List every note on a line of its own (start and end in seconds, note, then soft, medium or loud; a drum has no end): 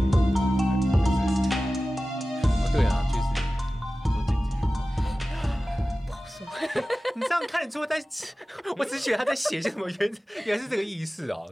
0.00 0.12 C2 loud
0.00 2.40 C3 medium
0.00 2.40 C4 medium
0.00 2.40 D#4 medium
0.13 0.90 C2 loud
0.13 0.35 F5 medium
0.13 0.32 C6 medium
0.13 kick medium
0.13 closed hi-hat medium
0.35 0.58 G5 medium
0.35 0.55 A#5 medium
0.35 closed hi-hat medium
0.59 0.92 G5 loud
0.59 closed hi-hat medium
0.82 1.47 F5 medium
0.82 closed hi-hat medium
0.94 1.49 C2 loud
0.94 1.03 G#5 medium
0.94 kick loud
1.05 1.25 A#5 medium
1.05 closed hi-hat medium
1.28 1.47 G#5 medium
1.28 closed hi-hat medium
1.28 open hi-hat medium
1.36 closed hi-hat medium
1.44 closed hi-hat medium
1.51 1.95 D#5 medium
1.51 1.95 G5 medium
1.51 clap loud
1.51 closed hi-hat medium
1.75 closed hi-hat medium
1.97 2.19 F5 medium
1.97 2.41 G5 medium
1.97 closed hi-hat medium
2.21 2.43 D#5 medium
2.21 closed hi-hat medium
2.43 2.77 F1 loud
2.43 3.32 F5 loud
2.43 2.76 C6 loud
2.43 kick loud
2.43 closed hi-hat medium
2.43 crash medium
2.66 closed hi-hat medium
2.78 3.72 F1 loud
2.78 2.88 A#5 medium
2.78 kick medium
2.90 3.10 G#5 medium
2.90 closed hi-hat medium
3.13 3.56 A#5 medium
3.13 closed hi-hat medium
3.36 clap loud
3.36 closed hi-hat medium
3.59 3.78 C6 medium
3.59 closed hi-hat medium
3.71 4.04 D#1 loud
3.82 4.04 G5 medium
3.82 4.01 C6 medium
4.05 4.27 F1 loud
4.05 4.27 G#5 medium
4.05 4.25 A#5 medium
4.05 kick loud
4.05 closed hi-hat medium
4.28 4.62 F1 loud
4.28 4.61 G#5 loud
4.28 kick loud
4.28 closed hi-hat medium
4.51 5.17 G5 medium
4.51 closed hi-hat medium
4.63 4.96 F1 loud
4.63 4.72 A#5 medium
4.63 kick loud
4.75 4.94 C6 medium
4.75 closed hi-hat medium
4.98 5.42 F1 loud
4.98 5.41 A#5 medium
4.98 kick medium
4.98 closed hi-hat medium
5.20 6.09 F5 medium
5.20 clap loud
5.20 closed hi-hat medium
5.44 5.77 F1 loud
5.44 5.63 G#5 medium
5.44 kick loud
5.44 closed hi-hat medium
5.67 6.10 F5 medium
5.78 6.12 F1 loud
5.78 kick loud
5.90 closed hi-hat medium
6.13 7.01 D#5 loud
6.13 6.45 C6 loud
6.47 6.57 A#5 medium
6.59 6.79 G#5 medium
6.82 7.26 A#5 medium
7.28 7.48 C6 medium
7.51 7.73 F5 medium
7.51 7.71 C6 medium
7.74 7.96 G5 medium
7.74 7.93 A#5 medium
7.98 8.30 G5 loud
8.20 8.86 F5 medium
8.32 8.42 G#5 medium
8.44 8.63 A#5 medium
8.66 8.86 G#5 medium
8.90 9.33 D#5 medium
8.90 9.33 G5 medium
9.36 9.58 F5 medium
9.36 9.79 G5 medium
9.59 9.81 D#5 medium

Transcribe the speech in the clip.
对，但是哦，对啊，就是你说经纪人吗？不好说，你这样看得出在，我只觉得他在写些什么原原来是这个意思哦。